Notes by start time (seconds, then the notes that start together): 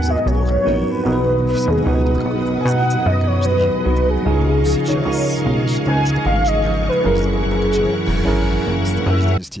Already playing: D#2 G#2 F#3 B3 D#4 F#4 A#4 F#5
0.10 D#5
0.25 B1 F#3 C#5
0.65 A#1 B3 D#4 F#4 A#4
0.90 B4
1.03 B1 B2 B3 D#4 F#4 A#4 B4 D#5 F#5 D#6
1.12 B4
1.45 F#3 B4
1.68 D#2 G#4
1.84 C#2 B3 D#4 F#4 B4
2.25 B1 B3
2.61 G#5
2.65 B2 D#4 F#5
3.05 F#2 B3 D#5
3.27 C#5
3.45 F#3 B4
3.84 C2 B3 D#4 F#4 B4
4.09 G#4
4.25 C#2 C#3 C#4 D#4 F4 G#4 F5 C#6
4.65 F3 G#4
4.88 D#2 C#5
5.05 C#2 C#4 D#4 F4 A#4
5.45 B1 G#3
5.85 C#2 D#4 G#5
6.26 G#1 G#3 F5
6.47 D#5
6.65 F3
6.88 B4
7.04 F#1 F#2 C#4 E4 G#4 A#4 F#5
7.29 G#4
7.45 F#2
7.85 E3
8.07 E1
8.25 G#1 C#4 E4 G#4 A#4
8.65 F#1 A#3
9.06 F#2 C#4 E5